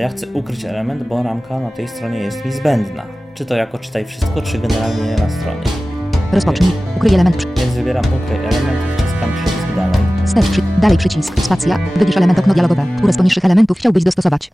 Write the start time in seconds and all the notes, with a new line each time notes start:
Already playing: C2 G2 E3 G3 E4
0.13 G4
0.37 A1 A2 A3
0.62 E4
0.87 B3 C4
1.10 E3 B3
1.28 B3
1.34 C4
1.58 E4
1.82 E2
2.08 E4
2.30 A1 A2
2.54 E4
2.79 C4
3.03 E3
3.51 E4
3.74 E2 C3
4.00 E4
4.20 G1 G2 D3 G3 B3 D4 A4, kick, floor tom
4.46 floor tom
4.69 G1 G3 B3 D4 A4, kick, snare
4.83 D4
4.94 D3 B3 D4 E4 A4
5.18 B1 E3 D4, kick, floor tom
5.42 B3 D4 A4, floor tom
5.65 D2 D3 G3 B3 D4 A4, kick, snare
5.90 D4
6.01 G1
6.13 G1 G2 D3 G3 B3 D4 A4, kick, floor tom
6.38 floor tom
6.61 G1 G3 B3 D4 A4, kick, snare
6.85 B2 D3 B3 D4 E4 A4
7.09 B1 D3 D4, kick, floor tom
7.33 B3 D4 A4, floor tom
7.55 D2 B2 G3 B3 D4 A4, kick, snare
7.79 D4
7.92 F#1
8.03 E1 E2 D3 E3 G3 B3 E4 F#4, kick, floor tom
8.28 floor tom
8.51 E1 G3 B3 D4 E4 F#4, kick, snare, tambourine
8.74 G3 B3 E4 F#4
8.99 G1 E3, kick, floor tom
9.23 G3 B3 D4 E4 F#4, floor tom
9.46 B1 G3 B3 E4 F#4, kick, snare, tambourine
9.71 F#3 D4
9.82 E1
9.94 E1 E2 E3 G3 B3 E4 F#4, kick, floor tom
10.18 floor tom
10.41 E1 G3 B3 D4 E4 F#4, kick, snare, tambourine
10.65 G3 B3 E4 F#4
10.89 G1, kick, floor tom
11.12 G3 B3 D4 E4 F#4
11.36 B1 G3 B3 E4 F#4, kick, snare, tambourine
11.61 D3 D4
11.72 F#1 E3
11.85 D3 G3 B3 D4 A4
12.09 B3 D4 A4
12.33 C3 G3 B3 D4 A4
12.56 B2 B3 D4 A4
12.80 B2 G3 B3 D4 A4
13.27 B2 G3 B3 D4 A4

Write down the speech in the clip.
Ja chcę ukryć element, bo ramka na tej stronie jest mi zbędna. Czy to jako czytaj wszystko, czy generalnie na stronie. Rozpocznij. Ukryj element. Więc wybieram ukryj element i wciskam przycisk dalej. Wstecz przy... Dalej przycisk. Spacja. Wybierz element okno dialogowe. Które z poniższych elementów chciałbyś dostosować?